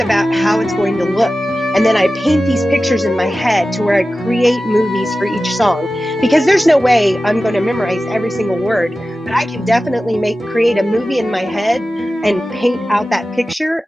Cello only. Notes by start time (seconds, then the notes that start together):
0.08 E4
0.64 F#4
0.94 G4
1.22 D5
2.26 C#5
3.34 D#4
3.89 E4
4.18 F#4
4.47 B4
5.60 A4
6.79 G4
10.42 G4
10.66 A4
10.94 G4
11.21 F#4
11.47 E4
11.56 D4
11.62 E4
12.24 D4
12.50 C4
13.00 B3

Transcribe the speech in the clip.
about how it's going to look. And then I paint these pictures in my head to where I create movies for each song because there's no way I'm going to memorize every single word, but I can definitely make create a movie in my head and paint out that picture